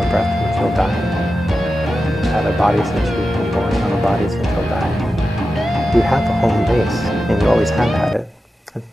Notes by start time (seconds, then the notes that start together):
Already playing: F5
0.01 F2 C3 F3 A3 C4 F4, kick, floor tom
0.05 A4 C5 F5 A5
0.19 F3 A3 C4 F4
0.38 A2
0.57 floor tom
0.75 F2 C3 F3 A3 C4 F4, kick, mid tom
0.80 C5
0.93 floor tom
1.12 F2 F3 A3 C4 F4, floor tom
1.30 muted overdriven electric guitar stroke
1.48 D#2 D#3 A#3 D#4 F#4 A#4 C#5 D#5 F#5, kick, floor tom
1.52 A#5
1.66 A#3 D#4 F#4
1.85 D#3 A#3 D#4 F#4 C5, floor tom, mid tom
2.05 muted overdriven electric guitar stroke, floor tom
2.22 D#2 D#3 A#3 D#4 F#4, kick, snare
2.59 D#3 A#3 D#4 F#4, mid tom
2.66 A#4
2.77 A#3 D#4 F#4, floor tom, mid tom
2.94 A#1 A#2 F3 A#3 C#4 A#4 C#5 F5, kick, floor tom
2.99 F4
3.15 A#3 C#4 F4
3.34 A#2, floor tom
3.53 floor tom
3.71 A#2 F3 A#3 C#4 F4, kick, snare, mid tom
3.90 floor tom
4.06 A#1 F3 A#3 C#4 F4, floor tom
4.25 muted overdriven electric guitar stroke
4.43 G#1 G#2 D#3 G#3 C4 D#4 G#4 C5 D#5 G#5, kick, floor tom
4.61 G#3 C4 D#4 G#4
4.80 F1 G#3 C4 D#4 G#4, floor tom, mid tom
4.99 G#1, muted overdriven electric guitar stroke, floor tom
5.17 G#2 D#3 G#3 C4 D#4 G#4, kick
5.38 floor tom
5.54 G#3 C4 D#4 G#4 F5, mid tom
5.72 G#3 C4 D#4 G#4, floor tom, mid tom
5.90 F1 F3 A3 C4 F4 A4 F5 A5, kick, floor tom
6.09 C4 F4 A4
6.28 A1
6.49 floor tom
6.64 F3 A3 C4 F4 A4, kick, mid tom
6.69 C5
6.87 floor tom
7.02 C#2 A3 C4 F4 A4, floor tom
7.07 C5
7.21 muted overdriven electric guitar stroke
7.39 D#2 D#3 A#3 D#4 F#4 A#4 D#5 F#5 A#5, kick, floor tom
7.45 C#5
7.58 D#4 F#4 A#4
7.75 A#3 D#4 F#4 A#4, floor tom, mid tom
7.81 D#5
7.96 muted overdriven electric guitar stroke, floor tom